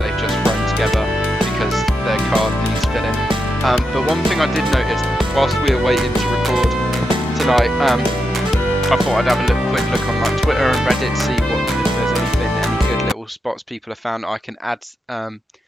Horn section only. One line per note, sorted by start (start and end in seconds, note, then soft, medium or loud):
0.00 0.76 D4 medium
0.00 0.75 E4 medium
0.00 0.29 B4 loud
0.29 0.46 A4 medium
0.46 0.76 G4 loud
0.77 1.67 D4 medium
0.77 1.67 E4 medium
0.77 1.41 A4 loud
1.41 1.71 F#4 medium
1.71 1.87 A4 medium
1.89 2.80 D4 medium
1.89 2.80 E4 medium
1.89 2.66 G4 medium
2.84 3.74 D4 medium
2.84 3.74 E4 medium
2.84 3.12 A4 medium
3.15 3.30 A4 loud
3.32 3.59 G4 medium
3.62 3.77 F#4 medium
3.78 4.69 E4 medium
3.78 4.56 F#4 medium
3.78 4.09 B4 loud
4.09 4.26 A4 medium
4.26 4.54 G4 loud
4.57 5.47 C4 medium
4.57 5.47 F#4 medium
4.57 5.21 A4 loud
5.21 5.51 B4 loud
5.51 5.68 A4 loud
5.68 6.59 D4 medium
5.68 6.59 F#4 medium
5.68 6.03 B4 loud
6.16 6.44 B4 loud
6.46 7.37 D#4 medium
6.46 7.37 A4 medium
6.46 7.04 C5 loud
7.41 7.95 D4 medium
7.41 7.96 G4 medium
7.41 7.93 B4 loud
7.97 8.49 B3 medium
7.97 8.49 D4 medium
7.97 8.44 G4 loud
8.45 8.53 A4 medium
8.53 9.44 D4 medium
8.53 9.00 F4 medium
8.53 9.01 B4 loud
9.01 9.29 F4 medium
9.32 9.48 A4 loud
9.48 10.39 D4 medium
9.48 10.39 D#4 medium
9.48 10.44 G4 medium
10.43 11.34 D4 medium
10.43 11.34 D#4 medium
10.43 10.73 A4 loud
10.74 10.90 A4 loud
10.92 11.19 G4 loud
11.23 11.39 A4 loud
11.39 11.68 E4 medium
11.39 11.68 G4 medium
11.39 11.69 C5 loud
11.69 12.16 E4 medium
11.69 12.60 G4 medium
11.69 12.17 B4 loud
12.17 12.63 C4 medium
12.17 12.63 E4 medium
12.17 12.64 A4 loud
12.64 13.12 C4 medium
12.64 13.12 E4 medium
12.64 13.11 G4 loud
12.81 13.09 C5 medium